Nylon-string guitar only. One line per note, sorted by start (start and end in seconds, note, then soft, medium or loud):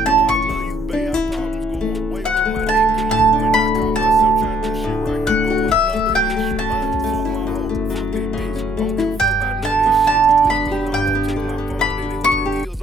0.00 0.50 A2 medium
0.00 1.36 E3 medium
0.00 1.80 A3 medium
0.00 0.93 E4 medium
0.06 1.37 C#4 medium
0.50 2.18 E2 medium
0.93 1.14 D4 medium
1.14 2.23 E4 medium
1.37 2.18 E3 medium
1.37 2.19 C#4 medium
1.81 2.19 A3 medium
2.24 3.96 D2 medium
2.45 2.88 A3 soft
2.67 4.40 D3 medium
2.89 3.54 A3 medium
3.10 4.40 A2 medium
3.33 5.06 D4 medium
3.54 4.17 A3 medium
3.75 5.49 F#4 medium
3.97 5.71 D2 medium
4.19 4.61 A3 medium
4.41 5.71 D3 medium
4.63 5.28 A3 medium
4.84 5.71 A2 medium
5.07 5.66 D4 medium
5.29 5.66 A3 medium
5.50 5.66 F#4 medium
5.71 7.45 F#2 medium
5.93 6.35 A3 medium
6.15 7.89 F#3 medium
6.37 7.01 A3 medium
6.59 7.89 C#3 medium
6.82 8.54 C#4 medium
7.04 7.68 A3 medium
7.25 8.97 E4 medium
7.47 9.15 F#2 medium
7.69 8.11 A3 medium
7.90 9.14 F#3 medium
8.13 8.76 A3 medium
8.33 9.14 C#3 medium
8.56 9.15 C#4 medium
8.77 9.15 A3 medium
8.98 9.14 E4 medium
9.19 10.91 G2 medium
9.42 9.85 B3 medium
9.63 10.05 D3 medium
9.86 10.49 B3 medium
10.06 11.35 D3 medium
10.29 12.01 D4 medium
10.50 11.14 B3 medium
10.72 12.44 G4 medium
10.92 12.62 G2 medium
11.15 11.57 B3 medium
11.36 11.78 D3 medium
11.58 12.22 B3 medium
11.79 12.62 D3 medium
12.02 12.62 D4 medium
12.24 12.62 B3 medium
12.46 12.62 G4 medium